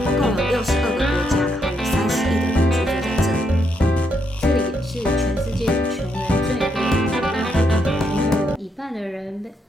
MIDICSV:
0, 0, Header, 1, 6, 480
1, 0, Start_track
1, 0, Key_signature, 1, "major"
1, 0, Tempo, 311688
1, 581, Time_signature, 4, 2, 24, 8
1, 13175, End_track
2, 0, Start_track
2, 0, Title_t, "Accordion"
2, 0, Program_c, 0, 21
2, 10169, Note_on_c, 0, 67, 88
2, 10280, Note_off_c, 0, 67, 0
2, 10393, Note_on_c, 0, 67, 88
2, 10853, Note_off_c, 0, 67, 0
2, 10966, Note_on_c, 0, 71, 85
2, 11042, Note_off_c, 0, 71, 0
2, 11107, Note_on_c, 0, 67, 80
2, 11264, Note_on_c, 0, 69, 80
2, 11272, Note_off_c, 0, 67, 0
2, 11425, Note_on_c, 0, 67, 76
2, 11430, Note_off_c, 0, 69, 0
2, 11505, Note_off_c, 0, 67, 0
2, 11599, Note_on_c, 0, 64, 73
2, 11712, Note_off_c, 0, 64, 0
2, 11845, Note_on_c, 0, 64, 75
2, 11957, Note_off_c, 0, 64, 0
2, 12087, Note_on_c, 0, 62, 70
2, 13175, Note_off_c, 0, 62, 0
2, 13175, End_track
3, 0, Start_track
3, 0, Title_t, "Upright piano"
3, 0, Program_c, 1, 0
3, 91, Note_on_c, 1, 62, 80
3, 95, Note_on_c, 1, 67, 76
3, 95, Note_on_c, 1, 71, 93
3, 432, Note_off_c, 1, 62, 0
3, 433, Note_off_c, 1, 71, 0
3, 434, Note_off_c, 1, 67, 0
3, 1050, Note_on_c, 1, 62, 66
3, 1056, Note_on_c, 1, 67, 58
3, 1061, Note_on_c, 1, 71, 69
3, 1391, Note_off_c, 1, 62, 0
3, 1394, Note_off_c, 1, 67, 0
3, 1397, Note_off_c, 1, 71, 0
3, 2013, Note_on_c, 1, 62, 69
3, 2021, Note_on_c, 1, 67, 61
3, 2025, Note_on_c, 1, 71, 76
3, 2353, Note_off_c, 1, 62, 0
3, 2357, Note_off_c, 1, 67, 0
3, 2359, Note_off_c, 1, 71, 0
3, 2971, Note_on_c, 1, 60, 65
3, 2983, Note_on_c, 1, 64, 62
3, 2988, Note_on_c, 1, 67, 69
3, 3312, Note_off_c, 1, 60, 0
3, 3318, Note_off_c, 1, 64, 0
3, 3320, Note_off_c, 1, 67, 0
3, 3925, Note_on_c, 1, 60, 78
3, 3932, Note_on_c, 1, 64, 77
3, 3936, Note_on_c, 1, 67, 91
3, 4269, Note_off_c, 1, 60, 0
3, 4272, Note_off_c, 1, 64, 0
3, 4274, Note_off_c, 1, 67, 0
3, 4888, Note_on_c, 1, 60, 62
3, 4898, Note_on_c, 1, 64, 62
3, 4903, Note_on_c, 1, 67, 72
3, 5230, Note_off_c, 1, 60, 0
3, 5235, Note_off_c, 1, 64, 0
3, 5238, Note_off_c, 1, 67, 0
3, 5850, Note_on_c, 1, 60, 77
3, 5854, Note_on_c, 1, 64, 72
3, 5860, Note_on_c, 1, 67, 86
3, 6191, Note_off_c, 1, 60, 0
3, 6193, Note_off_c, 1, 64, 0
3, 6196, Note_off_c, 1, 67, 0
3, 6813, Note_on_c, 1, 59, 83
3, 6818, Note_on_c, 1, 62, 72
3, 6828, Note_on_c, 1, 67, 90
3, 7153, Note_off_c, 1, 59, 0
3, 7155, Note_off_c, 1, 62, 0
3, 7161, Note_off_c, 1, 67, 0
3, 7774, Note_on_c, 1, 59, 83
3, 7779, Note_on_c, 1, 62, 78
3, 7783, Note_on_c, 1, 67, 90
3, 8113, Note_off_c, 1, 59, 0
3, 8116, Note_off_c, 1, 62, 0
3, 8118, Note_off_c, 1, 67, 0
3, 8732, Note_on_c, 1, 59, 79
3, 8737, Note_on_c, 1, 62, 77
3, 8745, Note_on_c, 1, 67, 86
3, 9073, Note_off_c, 1, 59, 0
3, 9075, Note_off_c, 1, 62, 0
3, 9079, Note_off_c, 1, 67, 0
3, 9463, Note_on_c, 1, 81, 73
3, 9685, Note_off_c, 1, 81, 0
3, 9699, Note_on_c, 1, 59, 81
3, 9703, Note_on_c, 1, 62, 74
3, 9706, Note_on_c, 1, 74, 69
3, 9715, Note_on_c, 1, 67, 87
3, 10036, Note_off_c, 1, 59, 0
3, 10038, Note_off_c, 1, 62, 0
3, 10045, Note_off_c, 1, 67, 0
3, 10150, Note_off_c, 1, 74, 0
3, 10669, Note_on_c, 1, 60, 63
3, 10675, Note_on_c, 1, 64, 61
3, 10681, Note_on_c, 1, 67, 71
3, 11001, Note_off_c, 1, 60, 0
3, 11004, Note_off_c, 1, 64, 0
3, 11008, Note_off_c, 1, 67, 0
3, 11623, Note_on_c, 1, 60, 69
3, 11629, Note_on_c, 1, 64, 62
3, 11636, Note_on_c, 1, 67, 76
3, 11958, Note_off_c, 1, 60, 0
3, 11961, Note_off_c, 1, 64, 0
3, 11965, Note_off_c, 1, 67, 0
3, 12577, Note_on_c, 1, 59, 65
3, 12587, Note_on_c, 1, 62, 62
3, 12588, Note_on_c, 1, 67, 71
3, 12916, Note_off_c, 1, 59, 0
3, 12920, Note_off_c, 1, 62, 0
3, 12921, Note_off_c, 1, 67, 0
3, 13175, End_track
4, 0, Start_track
4, 0, Title_t, "Clean electric guitar"
4, 0, Program_c, 2, 27
4, 0, Note_on_c, 2, 55, 74
4, 0, Note_on_c, 2, 59, 92
4, 287, Note_off_c, 2, 59, 0
4, 288, Note_off_c, 2, 55, 0
4, 347, Note_on_c, 2, 54, 65
4, 351, Note_on_c, 2, 57, 86
4, 422, Note_off_c, 2, 57, 0
4, 426, Note_off_c, 2, 54, 0
4, 589, Note_on_c, 2, 59, 96
4, 596, Note_on_c, 2, 55, 77
4, 801, Note_off_c, 2, 59, 0
4, 803, Note_off_c, 2, 55, 0
4, 818, Note_on_c, 2, 55, 70
4, 824, Note_on_c, 2, 59, 90
4, 896, Note_off_c, 2, 59, 0
4, 898, Note_off_c, 2, 55, 0
4, 1050, Note_on_c, 2, 59, 94
4, 1068, Note_on_c, 2, 55, 74
4, 1511, Note_off_c, 2, 55, 0
4, 1527, Note_off_c, 2, 59, 0
4, 1531, Note_on_c, 2, 62, 96
4, 1546, Note_on_c, 2, 59, 71
4, 2205, Note_off_c, 2, 62, 0
4, 2213, Note_off_c, 2, 59, 0
4, 2507, Note_on_c, 2, 62, 102
4, 2510, Note_on_c, 2, 55, 83
4, 2583, Note_off_c, 2, 62, 0
4, 2587, Note_off_c, 2, 55, 0
4, 2746, Note_on_c, 2, 60, 95
4, 2754, Note_on_c, 2, 57, 72
4, 3190, Note_off_c, 2, 60, 0
4, 3194, Note_off_c, 2, 57, 0
4, 3222, Note_on_c, 2, 60, 92
4, 3232, Note_on_c, 2, 57, 74
4, 4120, Note_off_c, 2, 60, 0
4, 4124, Note_off_c, 2, 57, 0
4, 4171, Note_on_c, 2, 59, 80
4, 4193, Note_on_c, 2, 55, 66
4, 4399, Note_off_c, 2, 59, 0
4, 4410, Note_off_c, 2, 55, 0
4, 4414, Note_on_c, 2, 60, 93
4, 4428, Note_on_c, 2, 55, 71
4, 4634, Note_off_c, 2, 60, 0
4, 4648, Note_off_c, 2, 55, 0
4, 4653, Note_on_c, 2, 60, 83
4, 4667, Note_on_c, 2, 57, 65
4, 5555, Note_off_c, 2, 60, 0
4, 5562, Note_off_c, 2, 57, 0
4, 10170, Note_on_c, 2, 62, 105
4, 10188, Note_on_c, 2, 55, 81
4, 10247, Note_off_c, 2, 62, 0
4, 10265, Note_off_c, 2, 55, 0
4, 10404, Note_on_c, 2, 60, 100
4, 10425, Note_on_c, 2, 57, 80
4, 10859, Note_off_c, 2, 60, 0
4, 10870, Note_off_c, 2, 57, 0
4, 10972, Note_on_c, 2, 62, 93
4, 10993, Note_on_c, 2, 59, 74
4, 11046, Note_off_c, 2, 62, 0
4, 11062, Note_off_c, 2, 59, 0
4, 11131, Note_on_c, 2, 62, 96
4, 11153, Note_on_c, 2, 55, 78
4, 11285, Note_off_c, 2, 62, 0
4, 11297, Note_off_c, 2, 55, 0
4, 11299, Note_on_c, 2, 60, 88
4, 11320, Note_on_c, 2, 57, 65
4, 11460, Note_off_c, 2, 57, 0
4, 11460, Note_off_c, 2, 60, 0
4, 11467, Note_on_c, 2, 59, 82
4, 11496, Note_on_c, 2, 55, 62
4, 11538, Note_off_c, 2, 59, 0
4, 11560, Note_off_c, 2, 55, 0
4, 11615, Note_on_c, 2, 57, 85
4, 11648, Note_on_c, 2, 52, 65
4, 11692, Note_off_c, 2, 57, 0
4, 11725, Note_off_c, 2, 52, 0
4, 11854, Note_on_c, 2, 57, 88
4, 11890, Note_on_c, 2, 54, 65
4, 11931, Note_off_c, 2, 57, 0
4, 11967, Note_off_c, 2, 54, 0
4, 12114, Note_on_c, 2, 55, 82
4, 12146, Note_on_c, 2, 50, 62
4, 13175, Note_off_c, 2, 50, 0
4, 13175, Note_off_c, 2, 55, 0
4, 13175, End_track
5, 0, Start_track
5, 0, Title_t, "Upright bass"
5, 0, Program_c, 3, 32
5, 98, Note_on_c, 3, 35, 93
5, 483, Note_off_c, 3, 35, 0
5, 578, Note_on_c, 3, 31, 89
5, 963, Note_off_c, 3, 31, 0
5, 1063, Note_on_c, 3, 38, 94
5, 1254, Note_off_c, 3, 38, 0
5, 1535, Note_on_c, 3, 35, 83
5, 1921, Note_off_c, 3, 35, 0
5, 2014, Note_on_c, 3, 35, 94
5, 2401, Note_off_c, 3, 35, 0
5, 2495, Note_on_c, 3, 36, 91
5, 2881, Note_off_c, 3, 36, 0
5, 2971, Note_on_c, 3, 43, 93
5, 3167, Note_off_c, 3, 43, 0
5, 3457, Note_on_c, 3, 40, 89
5, 3843, Note_off_c, 3, 40, 0
5, 3935, Note_on_c, 3, 40, 100
5, 4321, Note_off_c, 3, 40, 0
5, 4409, Note_on_c, 3, 36, 88
5, 4797, Note_off_c, 3, 36, 0
5, 4898, Note_on_c, 3, 43, 93
5, 5091, Note_off_c, 3, 43, 0
5, 5374, Note_on_c, 3, 40, 89
5, 5761, Note_off_c, 3, 40, 0
5, 5857, Note_on_c, 3, 40, 90
5, 6243, Note_off_c, 3, 40, 0
5, 6341, Note_on_c, 3, 31, 86
5, 6725, Note_off_c, 3, 31, 0
5, 6823, Note_on_c, 3, 38, 89
5, 7014, Note_off_c, 3, 38, 0
5, 7310, Note_on_c, 3, 35, 88
5, 7690, Note_off_c, 3, 35, 0
5, 7790, Note_on_c, 3, 35, 96
5, 8170, Note_off_c, 3, 35, 0
5, 8270, Note_on_c, 3, 31, 87
5, 8651, Note_off_c, 3, 31, 0
5, 8744, Note_on_c, 3, 38, 96
5, 8935, Note_off_c, 3, 38, 0
5, 9218, Note_on_c, 3, 35, 89
5, 9604, Note_off_c, 3, 35, 0
5, 9706, Note_on_c, 3, 35, 93
5, 10088, Note_off_c, 3, 35, 0
5, 10183, Note_on_c, 3, 36, 90
5, 10566, Note_off_c, 3, 36, 0
5, 10666, Note_on_c, 3, 43, 93
5, 10856, Note_off_c, 3, 43, 0
5, 11145, Note_on_c, 3, 40, 88
5, 11528, Note_off_c, 3, 40, 0
5, 11625, Note_on_c, 3, 40, 89
5, 12008, Note_off_c, 3, 40, 0
5, 12097, Note_on_c, 3, 31, 91
5, 12483, Note_off_c, 3, 31, 0
5, 12585, Note_on_c, 3, 38, 93
5, 12776, Note_off_c, 3, 38, 0
5, 13065, Note_on_c, 3, 35, 89
5, 13175, Note_off_c, 3, 35, 0
5, 13175, End_track
6, 0, Start_track
6, 0, Title_t, "Drums"
6, 81, Note_on_c, 9, 63, 84
6, 97, Note_on_c, 9, 66, 72
6, 100, Note_on_c, 9, 73, 66
6, 235, Note_off_c, 9, 63, 0
6, 251, Note_off_c, 9, 66, 0
6, 254, Note_off_c, 9, 73, 0
6, 320, Note_on_c, 9, 63, 67
6, 338, Note_on_c, 9, 73, 71
6, 474, Note_off_c, 9, 63, 0
6, 492, Note_off_c, 9, 73, 0
6, 578, Note_on_c, 9, 56, 106
6, 583, Note_on_c, 9, 74, 65
6, 732, Note_off_c, 9, 56, 0
6, 737, Note_off_c, 9, 74, 0
6, 1048, Note_on_c, 9, 63, 95
6, 1064, Note_on_c, 9, 73, 68
6, 1202, Note_off_c, 9, 63, 0
6, 1218, Note_off_c, 9, 73, 0
6, 1296, Note_on_c, 9, 73, 71
6, 1450, Note_off_c, 9, 73, 0
6, 1536, Note_on_c, 9, 74, 68
6, 1542, Note_on_c, 9, 63, 33
6, 1547, Note_on_c, 9, 56, 78
6, 1690, Note_off_c, 9, 74, 0
6, 1696, Note_off_c, 9, 63, 0
6, 1701, Note_off_c, 9, 56, 0
6, 1780, Note_on_c, 9, 63, 36
6, 1934, Note_off_c, 9, 63, 0
6, 2011, Note_on_c, 9, 73, 66
6, 2021, Note_on_c, 9, 63, 87
6, 2021, Note_on_c, 9, 64, 84
6, 2023, Note_on_c, 9, 66, 69
6, 2165, Note_off_c, 9, 73, 0
6, 2175, Note_off_c, 9, 63, 0
6, 2175, Note_off_c, 9, 64, 0
6, 2177, Note_off_c, 9, 66, 0
6, 2259, Note_on_c, 9, 73, 67
6, 2413, Note_off_c, 9, 73, 0
6, 2496, Note_on_c, 9, 74, 69
6, 2497, Note_on_c, 9, 56, 100
6, 2650, Note_off_c, 9, 74, 0
6, 2651, Note_off_c, 9, 56, 0
6, 2974, Note_on_c, 9, 63, 95
6, 2978, Note_on_c, 9, 73, 68
6, 3128, Note_off_c, 9, 63, 0
6, 3132, Note_off_c, 9, 73, 0
6, 3212, Note_on_c, 9, 63, 68
6, 3219, Note_on_c, 9, 73, 72
6, 3366, Note_off_c, 9, 63, 0
6, 3373, Note_off_c, 9, 73, 0
6, 3459, Note_on_c, 9, 74, 70
6, 3461, Note_on_c, 9, 63, 37
6, 3463, Note_on_c, 9, 56, 80
6, 3613, Note_off_c, 9, 74, 0
6, 3615, Note_off_c, 9, 63, 0
6, 3617, Note_off_c, 9, 56, 0
6, 3699, Note_on_c, 9, 63, 34
6, 3853, Note_off_c, 9, 63, 0
6, 3939, Note_on_c, 9, 63, 81
6, 3943, Note_on_c, 9, 73, 72
6, 4093, Note_off_c, 9, 63, 0
6, 4097, Note_off_c, 9, 73, 0
6, 4184, Note_on_c, 9, 73, 69
6, 4338, Note_off_c, 9, 73, 0
6, 4421, Note_on_c, 9, 56, 99
6, 4427, Note_on_c, 9, 74, 66
6, 4575, Note_off_c, 9, 56, 0
6, 4581, Note_off_c, 9, 74, 0
6, 4900, Note_on_c, 9, 63, 102
6, 4904, Note_on_c, 9, 73, 69
6, 5054, Note_off_c, 9, 63, 0
6, 5058, Note_off_c, 9, 73, 0
6, 5139, Note_on_c, 9, 63, 73
6, 5143, Note_on_c, 9, 73, 68
6, 5293, Note_off_c, 9, 63, 0
6, 5297, Note_off_c, 9, 73, 0
6, 5373, Note_on_c, 9, 56, 82
6, 5385, Note_on_c, 9, 74, 69
6, 5386, Note_on_c, 9, 63, 34
6, 5527, Note_off_c, 9, 56, 0
6, 5539, Note_off_c, 9, 74, 0
6, 5540, Note_off_c, 9, 63, 0
6, 5629, Note_on_c, 9, 63, 33
6, 5783, Note_off_c, 9, 63, 0
6, 5860, Note_on_c, 9, 73, 69
6, 5863, Note_on_c, 9, 63, 82
6, 5863, Note_on_c, 9, 64, 88
6, 6014, Note_off_c, 9, 73, 0
6, 6017, Note_off_c, 9, 63, 0
6, 6017, Note_off_c, 9, 64, 0
6, 6104, Note_on_c, 9, 63, 64
6, 6108, Note_on_c, 9, 73, 64
6, 6258, Note_off_c, 9, 63, 0
6, 6262, Note_off_c, 9, 73, 0
6, 6330, Note_on_c, 9, 56, 104
6, 6343, Note_on_c, 9, 74, 72
6, 6484, Note_off_c, 9, 56, 0
6, 6497, Note_off_c, 9, 74, 0
6, 6821, Note_on_c, 9, 73, 66
6, 6824, Note_on_c, 9, 63, 91
6, 6975, Note_off_c, 9, 73, 0
6, 6978, Note_off_c, 9, 63, 0
6, 7065, Note_on_c, 9, 73, 67
6, 7219, Note_off_c, 9, 73, 0
6, 7297, Note_on_c, 9, 56, 80
6, 7300, Note_on_c, 9, 63, 36
6, 7309, Note_on_c, 9, 74, 65
6, 7451, Note_off_c, 9, 56, 0
6, 7454, Note_off_c, 9, 63, 0
6, 7463, Note_off_c, 9, 74, 0
6, 7548, Note_on_c, 9, 63, 34
6, 7702, Note_off_c, 9, 63, 0
6, 7782, Note_on_c, 9, 66, 70
6, 7784, Note_on_c, 9, 63, 82
6, 7786, Note_on_c, 9, 73, 71
6, 7936, Note_off_c, 9, 66, 0
6, 7938, Note_off_c, 9, 63, 0
6, 7940, Note_off_c, 9, 73, 0
6, 8024, Note_on_c, 9, 73, 69
6, 8178, Note_off_c, 9, 73, 0
6, 8264, Note_on_c, 9, 74, 70
6, 8268, Note_on_c, 9, 56, 101
6, 8418, Note_off_c, 9, 74, 0
6, 8422, Note_off_c, 9, 56, 0
6, 8505, Note_on_c, 9, 64, 70
6, 8659, Note_off_c, 9, 64, 0
6, 8744, Note_on_c, 9, 63, 97
6, 8747, Note_on_c, 9, 73, 71
6, 8898, Note_off_c, 9, 63, 0
6, 8901, Note_off_c, 9, 73, 0
6, 8991, Note_on_c, 9, 73, 70
6, 9145, Note_off_c, 9, 73, 0
6, 9218, Note_on_c, 9, 63, 36
6, 9224, Note_on_c, 9, 56, 77
6, 9232, Note_on_c, 9, 74, 70
6, 9372, Note_off_c, 9, 63, 0
6, 9378, Note_off_c, 9, 56, 0
6, 9386, Note_off_c, 9, 74, 0
6, 9459, Note_on_c, 9, 63, 34
6, 9613, Note_off_c, 9, 63, 0
6, 9694, Note_on_c, 9, 63, 83
6, 9694, Note_on_c, 9, 64, 80
6, 9701, Note_on_c, 9, 73, 70
6, 9848, Note_off_c, 9, 63, 0
6, 9848, Note_off_c, 9, 64, 0
6, 9855, Note_off_c, 9, 73, 0
6, 9933, Note_on_c, 9, 63, 71
6, 9941, Note_on_c, 9, 73, 65
6, 10087, Note_off_c, 9, 63, 0
6, 10095, Note_off_c, 9, 73, 0
6, 10179, Note_on_c, 9, 56, 109
6, 10181, Note_on_c, 9, 74, 70
6, 10333, Note_off_c, 9, 56, 0
6, 10335, Note_off_c, 9, 74, 0
6, 10651, Note_on_c, 9, 63, 100
6, 10661, Note_on_c, 9, 73, 70
6, 10805, Note_off_c, 9, 63, 0
6, 10815, Note_off_c, 9, 73, 0
6, 10893, Note_on_c, 9, 63, 71
6, 10902, Note_on_c, 9, 73, 71
6, 11047, Note_off_c, 9, 63, 0
6, 11056, Note_off_c, 9, 73, 0
6, 11132, Note_on_c, 9, 56, 80
6, 11139, Note_on_c, 9, 63, 35
6, 11141, Note_on_c, 9, 74, 68
6, 11286, Note_off_c, 9, 56, 0
6, 11293, Note_off_c, 9, 63, 0
6, 11295, Note_off_c, 9, 74, 0
6, 11378, Note_on_c, 9, 63, 33
6, 11532, Note_off_c, 9, 63, 0
6, 11617, Note_on_c, 9, 63, 84
6, 11622, Note_on_c, 9, 73, 68
6, 11771, Note_off_c, 9, 63, 0
6, 11776, Note_off_c, 9, 73, 0
6, 11855, Note_on_c, 9, 63, 64
6, 11867, Note_on_c, 9, 73, 68
6, 12009, Note_off_c, 9, 63, 0
6, 12021, Note_off_c, 9, 73, 0
6, 12089, Note_on_c, 9, 56, 103
6, 12093, Note_on_c, 9, 63, 85
6, 12108, Note_on_c, 9, 74, 70
6, 12243, Note_off_c, 9, 56, 0
6, 12247, Note_off_c, 9, 63, 0
6, 12262, Note_off_c, 9, 74, 0
6, 12332, Note_on_c, 9, 63, 102
6, 12486, Note_off_c, 9, 63, 0
6, 12585, Note_on_c, 9, 73, 67
6, 12739, Note_off_c, 9, 73, 0
6, 12816, Note_on_c, 9, 63, 108
6, 12819, Note_on_c, 9, 73, 72
6, 12970, Note_off_c, 9, 63, 0
6, 12973, Note_off_c, 9, 73, 0
6, 13065, Note_on_c, 9, 56, 77
6, 13066, Note_on_c, 9, 74, 70
6, 13175, Note_off_c, 9, 56, 0
6, 13175, Note_off_c, 9, 74, 0
6, 13175, End_track
0, 0, End_of_file